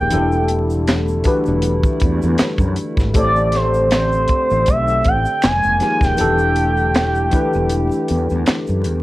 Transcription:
0.00 0.10 D#3 medium
0.00 0.13 F3 medium
0.00 0.10 G#3 medium
0.00 0.10 A#3 medium
0.00 0.13 D#4 medium
0.00 0.12 G4 medium
0.00 0.13 G#4 medium
0.00 0.12 A#4 medium
0.00 0.50 G5 loud
0.09 1.22 E1 loud
0.09 3.12 D3 medium
0.09 1.04 E3 medium
0.09 3.12 G3 medium
0.09 3.12 A3 medium
0.09 1.04 D4 medium
0.09 3.12 E4 medium
0.09 1.05 E4 medium
0.09 1.05 G4 medium
0.09 1.06 A4 medium
0.09 closed hi-hat medium
0.09 shaker medium
0.32 shaker soft
0.48 closed hi-hat medium
0.70 shaker soft
0.87 finger snap medium
0.87 snare loud
0.87 clap medium
0.87 closed hi-hat medium
0.87 shaker medium
1.08 shaker soft
1.23 2.48 E3 medium
1.23 2.48 D4 medium
1.23 2.49 F#4 medium
1.23 2.49 G4 medium
1.23 muted fretless electric bass stroke soft
1.23 kick medium
1.23 closed hi-hat medium
1.23 shaker soft
1.27 2.50 B4 medium
1.46 1.81 E1 loud
1.46 shaker soft
1.62 closed hi-hat medium
1.62 shaker medium
1.84 kick medium
1.84 shaker soft
2.00 2.20 E2 medium
2.00 kick medium
2.00 closed hi-hat medium
2.22 2.38 E2 medium
2.22 shaker soft
2.38 finger snap medium
2.38 muted fretless electric bass stroke soft
2.38 snare loud
2.38 clap medium
2.38 closed hi-hat medium
2.38 shaker medium
2.58 2.75 F#2 medium
2.58 kick medium
2.58 shaker soft
2.76 closed hi-hat medium
2.76 shaker soft
2.97 3.13 G#1 medium
2.97 kick medium
2.97 snare soft
2.97 shaker soft
3.14 4.25 A1 loud
3.14 5.40 D3 medium
3.14 4.38 A3 medium
3.14 5.40 A3 medium
3.14 5.40 C4 medium
3.14 4.38 G4 medium
3.14 4.39 A4 medium
3.14 4.39 C5 medium
3.14 kick loud
3.14 closed hi-hat medium
3.14 shaker medium
3.18 3.23 C#5 medium
3.18 3.57 D5 medium
3.24 4.43 D5 loud
3.36 shaker soft
3.52 3.92 C5 medium
3.52 snare soft
3.52 closed hi-hat medium
3.74 shaker soft
3.91 4.71 C5 medium
3.91 finger snap medium
3.91 snare loud
3.91 clap medium
3.91 closed hi-hat medium
3.91 shaker medium
4.12 shaker soft
4.28 muted fretless electric bass stroke soft
4.28 kick medium
4.28 closed hi-hat medium
4.28 shaker soft
4.50 4.66 A1 medium
4.50 shaker soft
4.66 5.02 B1 medium
4.66 5.09 E5 loud
4.66 kick medium
4.66 closed hi-hat medium
4.66 shaker medium
4.88 shaker soft
5.04 5.24 A1 medium
5.04 5.47 G5 loud
5.04 kick medium
5.04 closed hi-hat medium
5.25 shaker soft
5.42 5.62 F1 loud
5.42 6.18 D#3 medium
5.42 6.18 G#3 medium
5.42 6.18 A#3 medium
5.42 5.82 G#5 loud
5.42 finger snap medium
5.42 snare loud
5.42 clap medium
5.42 closed hi-hat medium
5.42 shaker medium
5.63 5.80 F1 medium
5.63 shaker soft
5.79 6.11 F3 medium
5.79 6.12 D#4 medium
5.79 6.12 G4 medium
5.79 6.13 G#4 medium
5.79 6.13 A#4 medium
5.79 6.05 G#5 loud
5.79 snare soft
5.79 closed hi-hat medium
5.79 shaker soft
6.01 6.17 D#1 medium
6.01 8.30 G5 loud
6.01 kick medium
6.01 snare soft
6.01 shaker medium
6.17 7.29 E1 medium
6.17 9.03 D3 medium
6.17 7.11 E3 medium
6.17 9.03 G3 medium
6.17 9.03 A3 medium
6.17 7.12 D4 medium
6.17 7.12 E4 medium
6.17 9.03 G4 medium
6.17 7.13 G4 medium
6.17 closed hi-hat medium
6.17 shaker medium
6.21 7.13 A4 loud
6.38 shaker soft
6.56 closed hi-hat medium
6.77 shaker soft
6.94 finger snap medium
6.94 snare loud
6.94 clap medium
6.94 closed hi-hat medium
6.94 shaker medium
7.15 shaker soft
7.31 8.55 E3 medium
7.31 8.56 D4 medium
7.31 8.56 E4 medium
7.31 8.57 G4 medium
7.31 muted fretless electric bass stroke soft
7.31 kick medium
7.31 closed hi-hat medium
7.31 shaker soft
7.35 8.57 B4 medium
7.53 7.88 E1 medium
7.53 shaker soft
7.69 closed hi-hat medium
7.69 shaker medium
7.91 shaker medium
8.08 8.28 E2 medium
8.08 closed hi-hat medium
8.30 8.46 E2 loud
8.30 shaker soft
8.46 finger snap medium
8.46 muted fretless electric bass stroke soft
8.46 snare loud
8.46 clap medium
8.46 closed hi-hat medium
8.46 shaker medium
8.67 8.86 F#2 medium
8.67 shaker soft
8.84 9.03 E2 loud
8.84 closed hi-hat medium
8.84 shaker soft

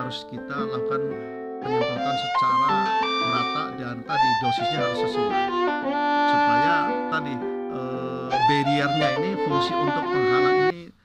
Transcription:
0.00 0.58 A3 medium
0.05 0.53 D2 medium
0.37 0.90 C4 medium
0.57 1.05 D3 medium
0.57 2.13 A3 medium
0.90 1.94 C4 medium
1.10 1.58 A2 medium
1.10 2.13 F#4 medium
1.61 2.11 D3 medium
1.61 1.82 A4 medium
1.81 1.97 D5 medium
1.96 2.13 C4 medium
1.96 2.36 F5 medium
2.16 2.64 D2 medium
2.35 2.70 C6 medium
2.49 2.99 C4 medium
2.68 3.17 D3 medium
2.68 2.85 G3 medium
2.68 3.05 A5 medium
2.85 4.26 A3 soft
3.00 4.04 C4 medium
3.00 3.54 D6 medium
3.20 3.69 A2 medium
3.20 3.36 E4 medium
3.36 4.25 F#4 soft
3.72 4.21 D3 medium
4.05 4.23 C4 medium
4.10 4.43 A5 medium
4.24 4.74 G2 medium
4.44 4.60 G5 medium
4.57 5.09 F4 medium
4.57 4.78 F5 medium
4.76 5.26 D3 medium
4.76 6.33 B3 medium
4.76 4.96 D5 medium
4.97 5.13 A4 medium
5.09 5.29 F4 medium
5.13 5.30 G#4 medium
5.28 5.78 D3 medium
5.28 6.14 F4 medium
5.28 5.48 G4 medium
5.50 5.69 F4 medium
5.67 5.83 D4 medium
5.81 6.31 D3 medium
5.81 7.37 D4 loud
6.15 6.33 F4 soft
6.34 6.83 G2 medium
6.67 7.18 F4 medium
6.87 7.36 D3 medium
6.87 8.43 B3 medium
7.20 8.43 F4 medium
7.40 7.89 D3 medium
7.40 8.44 G4 medium
7.93 8.26 F2 medium
8.26 8.45 E2 medium
8.31 8.64 A5 loud
8.45 8.94 D2 medium
8.66 8.82 F5 medium
8.78 9.31 D4 medium
8.85 9.03 F5 medium
8.99 9.48 D3 medium
8.99 10.55 C4 medium
8.99 9.18 D5 medium
9.16 9.33 A4 medium
9.32 9.51 D4 medium
9.32 9.51 A4 medium
9.51 10.00 A2 medium
9.51 10.36 D4 medium
9.51 9.68 F4 medium
9.69 9.89 F4 medium
9.87 10.04 D4 medium
10.04 10.53 D3 medium
10.04 10.70 F#4 loud
10.37 10.55 D4 medium
10.57 10.70 A2 medium

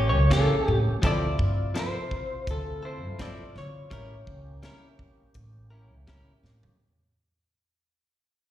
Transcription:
0.00 0.14 A1 medium
0.00 0.19 A#3 soft
0.00 0.99 A#3 medium
0.00 0.19 C#4 soft
0.00 0.99 C#4 medium
0.00 0.18 G4 soft
0.00 1.00 G4 medium
0.09 0.33 C#5 medium
0.14 0.46 C#2 medium
0.31 0.54 E3 medium
0.31 0.54 A#3 medium
0.31 0.55 C#4 medium
0.31 0.55 G4 medium
0.31 0.77 A4 medium
0.31 kick medium
0.31 snare loud
0.31 closed hi-hat medium
0.68 0.85 A2 medium
0.87 muted upright bass stroke soft
1.02 1.35 D2 medium
1.02 3.87 C3 medium
1.02 1.26 F3 medium
1.02 1.26 C4 medium
1.02 3.88 E4 medium
1.02 1.27 E4 medium
1.02 3.88 F4 medium
1.02 1.27 A4 medium
1.02 kick loud
1.02 closed hi-hat medium
1.06 1.79 D5 medium
1.39 1.70 G2 medium
1.39 kick medium
1.75 1.98 F3 medium
1.75 1.98 C4 medium
1.75 1.99 E4 medium
1.75 1.99 A4 medium
1.75 snare loud
1.75 closed hi-hat medium
1.79 2.52 C5 medium
2.11 kick medium
2.47 3.03 D2 medium
2.47 2.83 A4 medium
2.47 kick loud
2.47 closed hi-hat medium
2.83 3.08 C4 soft
2.83 3.07 E4 soft
2.83 3.06 A4 soft
2.83 3.21 C5 medium
3.03 3.34 G2 medium
3.19 3.42 F3 medium
3.19 3.43 C4 medium
3.19 3.43 E4 medium
3.19 3.43 A4 medium
3.19 3.54 D5 medium
3.19 kick medium
3.19 snare loud
3.19 closed hi-hat medium
3.39 muted upright bass stroke soft
3.56 3.72 D3 medium
3.56 6.42 C#5 medium
3.56 snare soft
3.75 muted upright bass stroke soft
3.91 4.23 A1 medium
3.91 4.14 G3 medium
3.91 6.76 A#3 medium
3.91 4.14 C#4 medium
3.91 6.76 C#4 medium
3.91 4.15 E4 medium
3.91 6.77 G4 medium
3.91 4.15 A#4 medium
3.91 kick loud
3.91 closed hi-hat medium
4.27 4.59 C#2 medium
4.27 kick medium
4.63 4.86 G3 medium
4.63 4.87 C#4 medium
4.63 4.87 E4 medium
4.63 4.87 A#4 medium
4.63 snare loud
4.63 closed hi-hat medium
4.99 kick medium
5.34 5.91 A1 medium
5.34 kick loud
5.34 closed hi-hat medium
5.70 5.96 C#4 soft
5.70 5.95 E4 soft
5.70 5.94 A#4 soft
5.91 6.23 C#2 medium
6.07 6.31 G3 medium
6.07 6.31 C#4 medium
6.07 6.31 E4 medium
6.07 6.32 A#4 medium
6.07 kick medium
6.07 snare loud
6.07 closed hi-hat medium
6.27 muted upright bass stroke soft
6.43 6.61 A2 medium
6.43 snare medium
6.63 floor tom medium

